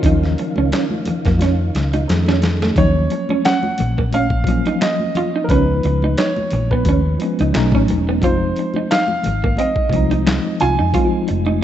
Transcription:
Already playing: C#3 D#3 F3 A#3 C#4 D#4 F4 F#4 A#4 C#5 F5
0.03 D#2 F3 F#3 C#4 D#4, kick, closed hi-hat, muted conga
0.24 snare
0.38 muted clean electric guitar stroke, closed hi-hat, muted conga
0.56 C#2 C#4, high conga
0.72 C#4, finger snap, snare, closed hi-hat
0.90 high conga
1.05 muted clean electric guitar stroke, muted fingered electric bass stroke, closed hi-hat, muted conga, low conga
1.25 F2 A#3, kick, snare, closed hi-hat
1.39 C#4, snare, closed hi-hat, muted conga, high conga
1.75 C#2, muted clean electric guitar stroke, snare, closed hi-hat, muted conga
1.93 D#4, closed hi-hat, high conga
2.08 F2 D#3 F3 A3 C#4 D#4 G#4 A4, snare, closed hi-hat
2.26 C#4, snare, high conga
2.42 muted clean electric guitar stroke, snare, closed hi-hat, muted conga, low conga
2.62 A3, snare
2.75 D#2 F3 F#3 A#3 D#4 C#5, kick, closed hi-hat, muted conga, low conga
2.79 C#4
3.10 muted clean electric guitar stroke, closed hi-hat, muted conga
3.29 C#4, high conga
3.45 C#4 F#5, finger snap, snare, closed hi-hat
3.63 high conga
3.78 A#1, muted clean electric guitar stroke, closed hi-hat, muted conga, low conga
3.98 A#3, kick
4.12 C#4 F5, closed hi-hat, high conga
4.30 kick
4.44 F3 F#3, kick, closed hi-hat, muted conga
4.49 A#3 C#4, muted clean electric guitar stroke
4.66 D#4, closed hi-hat, high conga
4.81 D#5, finger snap, muted clean electric guitar stroke, snare, closed hi-hat, muted conga
5.00 high conga
5.15 F4, closed hi-hat, low conga
5.36 D#4
5.44 F3 A#4
5.49 C#2 G#3 B3 C#4 D#4 B4, kick, closed hi-hat, low conga
5.83 C#2, muted clean electric guitar stroke, closed hi-hat, muted conga
6.02 D#4, high conga
6.17 D#4 C#5, finger snap, snare, closed hi-hat
6.36 muted fingered electric bass stroke, high conga
6.51 A#1, muted clean electric guitar stroke, closed hi-hat, muted conga, low conga
6.71 B3 B4, kick
6.85 D#2 C#4, kick, closed hi-hat, muted conga, high conga
7.18 F3 G#3 B3, muted clean electric guitar stroke, closed hi-hat, muted conga
7.23 C#4
7.39 C#2 D#4, closed hi-hat, high conga
7.53 B1 F#3 A3 C#4, finger snap, snare, closed hi-hat
7.57 D#4
7.72 A1 C#4, kick, high conga
7.88 E1, muted clean electric guitar stroke, closed hi-hat, muted conga, low conga
8.09 B3
8.21 F1 F3 G#3 C4 F4 C5, kick, closed hi-hat, muted conga, low conga
8.26 D#4
8.56 muted clean electric guitar stroke, closed hi-hat, muted conga
8.74 D#4, high conga
8.91 D#4 F5, finger snap, snare, closed hi-hat
9.08 high conga
9.23 G#1, muted clean electric guitar stroke, closed hi-hat, muted conga, low conga
9.44 A#3, kick
9.57 C4 D#5, closed hi-hat, high conga
9.76 kick
9.89 C2 F3 G3, kick, closed hi-hat, muted conga
9.94 C4 D#4, muted clean electric guitar stroke
9.99 G#3
10.11 D#4, closed hi-hat, high conga
10.27 finger snap, muted clean electric guitar stroke, snare, closed hi-hat
10.44 high conga
10.60 C2 F4 G#5, closed hi-hat, muted conga, low conga
10.79 F2 D#4
10.94 F3 G#3 C4 F4, kick, closed hi-hat, low conga
10.98 D#4
11.05 F4
11.28 F1, muted clean electric guitar stroke, closed hi-hat, muted conga
11.46 D#4, high conga

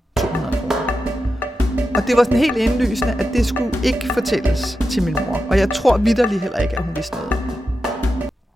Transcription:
0.16 bombo low, cowbell, djembe slap, djembe bass
0.34 bombo rim, djembe slap, djembe tone
0.52 cowbell, djembe slap, djembe bass
0.70 djembe slap
0.88 bombo rim, cowbell, djembe slap, djembe tone, djembe bass
1.06 cowbell, djembe tone, djembe bass
1.25 bombo rim, bombo low
1.42 bombo rim, cowbell
1.60 djembe slap, djembe bass
1.78 cowbell, djembe tone, djembe bass
1.95 bombo rim, djembe tone
2.13 bombo rim, cowbell, djembe tone
2.31 bombo low, cowbell, djembe tone, djembe bass
2.49 bombo rim, djembe slap, djembe tone
2.66 cowbell, djembe slap, djembe bass
2.84 djembe bass
3.02 bombo rim, cowbell, djembe slap, djembe tone, djembe bass
3.19 cowbell, djembe tone
3.37 bombo rim, bombo low, djembe tone
3.56 bombo rim, cowbell
3.73 djembe slap, djembe bass
3.91 cowbell, djembe tone, djembe bass
4.10 bombo rim, djembe tone
4.27 bombo rim, cowbell, djembe tone
4.45 bombo low, cowbell, djembe tone, djembe bass
4.63 bombo rim, djembe slap, djembe tone
4.81 djembe slap, djembe bass
4.99 djembe bass
5.15 bombo rim, cowbell, djembe tone
5.33 cowbell, djembe tone
5.35 djembe tone
5.51 bombo rim, bombo low, djembe tone
5.71 bombo rim, cowbell
5.89 djembe slap, djembe bass
6.07 cowbell, djembe tone
6.24 bombo rim
6.42 bombo rim, cowbell
6.59 bombo low, cowbell, djembe slap, djembe bass
6.77 bombo rim, djembe tone
6.96 cowbell, djembe slap
7.13 djembe slap
7.31 bombo rim, djembe bass
7.48 djembe tone
7.67 bombo low
7.84 bombo rim, cowbell, djembe slap
8.03 djembe slap, djembe bass
8.21 bombo rim, cowbell, djembe slap, djembe tone

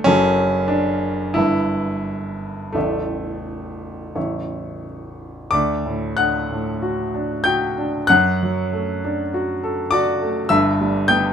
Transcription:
0.04 F#1 F#2 C#4 F#4 A4 A5
0.68 D4
1.34 G1 G2 E4 B4 E5
2.73 A0 A1 A3 E4 D5 E5
4.15 A0 A1 E4 C#5 E5
5.51 D2 D5 D6
5.86 A2
6.17 D4 F#5 F#6
6.51 A2
6.82 F#4
7.14 D4
7.44 F#4 G5 G6
7.78 D4
8.07 F#2 F#5 F#6
8.43 F#3
8.73 A3
9.04 D4
9.34 F#4
9.64 A4
9.91 F#4 D5 D6
10.22 A3
10.49 G1 G2 E5 E6
10.81 G3
11.08 B3 G5 G6

